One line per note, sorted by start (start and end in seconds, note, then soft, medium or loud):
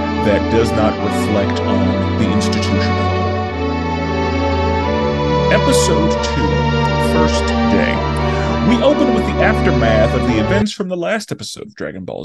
0.00 0.99 E2 soft
0.00 0.96 A3 medium
0.00 0.95 D4 medium
0.00 0.58 A4 medium
0.00 0.96 A4 medium
0.00 2.22 D5 soft
0.57 0.99 G4 medium
0.98 3.49 F#2 medium
0.98 2.23 B3 medium
0.98 1.41 F#4 medium
0.98 2.23 A4 medium
1.42 2.26 E4 medium
2.24 3.53 A3 medium
2.24 3.54 A3 medium
2.24 3.53 F#4 medium
2.24 3.51 A4 medium
2.24 3.51 D5 soft
3.53 4.70 E2 medium
3.53 4.83 C#4 medium
3.53 4.82 A4 medium
3.97 4.83 A3 medium
3.97 4.83 G4 medium
3.97 4.83 C#5 medium
4.83 6.01 D2 medium
4.83 5.28 A3 medium
4.83 5.28 D4 medium
4.83 5.27 F#4 soft
4.83 6.16 B4 medium
4.83 5.27 D5 soft
5.28 5.72 F#3 medium
5.28 6.15 A3 medium
5.28 6.15 F#4 medium
5.28 6.15 D5 medium
5.73 6.17 A3 medium
6.16 7.35 D2 medium
6.16 8.85 A#3 medium
6.16 7.48 A#4 medium
6.61 7.94 A#3 medium
6.61 7.94 G4 medium
6.61 7.94 D5 medium
7.50 8.72 D2 medium
7.50 7.96 G4 medium
7.96 8.87 A#3 medium
7.96 8.19 E4 medium
7.96 8.87 G4 medium
7.96 8.87 D5 medium
8.19 8.42 F#4 medium
8.42 8.88 E4 medium
8.88 10.13 D2 medium
8.88 9.34 A3 medium
8.88 10.27 B3 medium
8.88 9.34 F#4 medium
8.88 9.34 D5 soft
9.35 10.27 A3 medium
9.35 10.28 F#4 medium
9.35 10.28 D5 medium
10.28 10.62 A1 medium
10.28 10.62 A3 soft
10.28 10.62 A3 medium
10.28 10.62 G4 soft
10.28 10.62 A4 medium
10.28 10.62 C#5 soft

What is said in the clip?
that does not reflect on the institution as a whole. Episode 2 First Day. We open with the aftermath of the events from the last episode of Dragon Ball